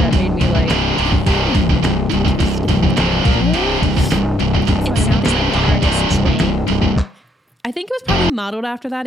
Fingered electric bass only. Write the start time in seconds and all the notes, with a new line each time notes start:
0.13 C1
0.41 C1
0.70 C1
0.99 C1
1.27 C1
1.55 C1
1.83 C1
2.13 C1
2.40 C1
2.68 C1
2.98 C1
3.25 A#1
3.55 C1
3.82 C1
4.12 C1
4.40 C1
4.68 C1
4.97 C1
5.27 C1
5.55 C1
5.83 C1
6.11 C1
6.41 C1
6.70 C1
8.10 F1